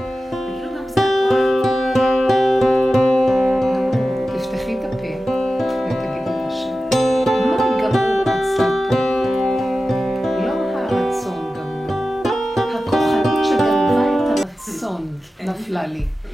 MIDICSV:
0, 0, Header, 1, 2, 480
1, 0, Start_track
1, 0, Key_signature, 0, "major"
1, 0, Tempo, 662983
1, 2131, Time_signature, 12, 3, 24, 8
1, 10447, End_track
2, 0, Start_track
2, 0, Title_t, "Steel-string acoustic guitar"
2, 0, Program_c, 0, 25
2, 0, Note_on_c, 0, 41, 77
2, 0, Note_on_c, 0, 60, 50
2, 0, Note_on_c, 0, 65, 44
2, 224, Note_off_c, 0, 65, 0
2, 233, Note_on_c, 0, 65, 45
2, 408, Note_off_c, 0, 41, 0
2, 699, Note_off_c, 0, 65, 0
2, 702, Note_on_c, 0, 67, 112
2, 709, Note_on_c, 0, 41, 77
2, 941, Note_off_c, 0, 60, 0
2, 944, Note_on_c, 0, 60, 84
2, 1133, Note_off_c, 0, 41, 0
2, 1177, Note_off_c, 0, 67, 0
2, 1186, Note_on_c, 0, 67, 104
2, 1405, Note_off_c, 0, 60, 0
2, 1413, Note_on_c, 0, 60, 97
2, 1417, Note_on_c, 0, 41, 73
2, 1651, Note_off_c, 0, 67, 0
2, 1660, Note_on_c, 0, 67, 98
2, 1846, Note_off_c, 0, 41, 0
2, 1883, Note_off_c, 0, 60, 0
2, 1891, Note_on_c, 0, 60, 85
2, 2120, Note_off_c, 0, 60, 0
2, 2129, Note_on_c, 0, 60, 93
2, 2135, Note_off_c, 0, 67, 0
2, 2136, Note_on_c, 0, 48, 69
2, 2371, Note_on_c, 0, 55, 44
2, 2565, Note_off_c, 0, 48, 0
2, 2615, Note_off_c, 0, 55, 0
2, 2618, Note_on_c, 0, 55, 47
2, 2839, Note_off_c, 0, 55, 0
2, 2842, Note_on_c, 0, 55, 51
2, 2846, Note_on_c, 0, 48, 78
2, 3093, Note_off_c, 0, 55, 0
2, 3096, Note_on_c, 0, 55, 48
2, 3279, Note_off_c, 0, 48, 0
2, 3563, Note_on_c, 0, 48, 74
2, 3806, Note_off_c, 0, 60, 0
2, 3815, Note_on_c, 0, 60, 49
2, 3997, Note_off_c, 0, 48, 0
2, 4050, Note_on_c, 0, 64, 47
2, 4269, Note_off_c, 0, 60, 0
2, 4272, Note_on_c, 0, 48, 76
2, 4278, Note_on_c, 0, 60, 51
2, 4524, Note_off_c, 0, 64, 0
2, 4533, Note_on_c, 0, 64, 45
2, 4711, Note_off_c, 0, 48, 0
2, 4973, Note_off_c, 0, 60, 0
2, 5004, Note_on_c, 0, 48, 70
2, 5008, Note_off_c, 0, 64, 0
2, 5008, Note_on_c, 0, 60, 77
2, 5008, Note_on_c, 0, 69, 90
2, 5245, Note_off_c, 0, 69, 0
2, 5246, Note_off_c, 0, 60, 0
2, 5256, Note_on_c, 0, 60, 78
2, 5260, Note_on_c, 0, 69, 82
2, 5438, Note_off_c, 0, 48, 0
2, 5481, Note_off_c, 0, 60, 0
2, 5489, Note_on_c, 0, 60, 74
2, 5491, Note_off_c, 0, 69, 0
2, 5500, Note_on_c, 0, 69, 82
2, 5726, Note_on_c, 0, 48, 74
2, 5728, Note_off_c, 0, 60, 0
2, 5733, Note_off_c, 0, 69, 0
2, 5743, Note_on_c, 0, 64, 80
2, 5747, Note_off_c, 0, 64, 0
2, 5750, Note_on_c, 0, 67, 89
2, 5975, Note_off_c, 0, 67, 0
2, 5979, Note_on_c, 0, 64, 62
2, 5984, Note_on_c, 0, 67, 74
2, 6011, Note_off_c, 0, 64, 0
2, 6158, Note_off_c, 0, 48, 0
2, 6215, Note_off_c, 0, 67, 0
2, 6217, Note_on_c, 0, 64, 78
2, 6225, Note_on_c, 0, 67, 88
2, 6250, Note_off_c, 0, 64, 0
2, 6444, Note_on_c, 0, 48, 69
2, 6456, Note_on_c, 0, 60, 98
2, 6683, Note_off_c, 0, 55, 0
2, 6691, Note_on_c, 0, 55, 46
2, 6878, Note_off_c, 0, 48, 0
2, 6936, Note_off_c, 0, 67, 0
2, 6938, Note_off_c, 0, 55, 0
2, 6941, Note_on_c, 0, 55, 46
2, 7161, Note_on_c, 0, 48, 68
2, 7168, Note_off_c, 0, 55, 0
2, 7171, Note_on_c, 0, 55, 48
2, 7412, Note_on_c, 0, 64, 43
2, 7597, Note_off_c, 0, 48, 0
2, 7881, Note_on_c, 0, 43, 71
2, 7885, Note_off_c, 0, 55, 0
2, 7888, Note_on_c, 0, 59, 48
2, 7890, Note_off_c, 0, 64, 0
2, 7893, Note_off_c, 0, 60, 0
2, 7900, Note_on_c, 0, 67, 50
2, 8121, Note_off_c, 0, 67, 0
2, 8124, Note_on_c, 0, 67, 40
2, 8318, Note_off_c, 0, 43, 0
2, 8359, Note_off_c, 0, 67, 0
2, 8362, Note_on_c, 0, 67, 46
2, 8605, Note_on_c, 0, 43, 72
2, 8611, Note_off_c, 0, 67, 0
2, 8614, Note_on_c, 0, 67, 47
2, 8863, Note_off_c, 0, 67, 0
2, 8866, Note_on_c, 0, 67, 76
2, 8869, Note_on_c, 0, 70, 89
2, 8897, Note_off_c, 0, 67, 0
2, 9041, Note_off_c, 0, 43, 0
2, 9096, Note_off_c, 0, 70, 0
2, 9098, Note_on_c, 0, 67, 75
2, 9105, Note_on_c, 0, 70, 77
2, 9133, Note_off_c, 0, 67, 0
2, 9315, Note_on_c, 0, 43, 74
2, 9338, Note_off_c, 0, 70, 0
2, 9355, Note_on_c, 0, 63, 73
2, 9358, Note_on_c, 0, 67, 84
2, 9579, Note_off_c, 0, 63, 0
2, 9586, Note_off_c, 0, 67, 0
2, 9588, Note_on_c, 0, 63, 81
2, 9594, Note_on_c, 0, 67, 95
2, 9757, Note_off_c, 0, 43, 0
2, 9821, Note_off_c, 0, 63, 0
2, 9839, Note_on_c, 0, 62, 93
2, 10044, Note_on_c, 0, 43, 69
2, 10046, Note_off_c, 0, 59, 0
2, 10054, Note_on_c, 0, 59, 48
2, 10271, Note_off_c, 0, 67, 0
2, 10274, Note_on_c, 0, 64, 45
2, 10401, Note_off_c, 0, 64, 0
2, 10401, Note_on_c, 0, 67, 42
2, 10447, Note_off_c, 0, 43, 0
2, 10447, Note_off_c, 0, 59, 0
2, 10447, Note_off_c, 0, 62, 0
2, 10447, Note_off_c, 0, 67, 0
2, 10447, End_track
0, 0, End_of_file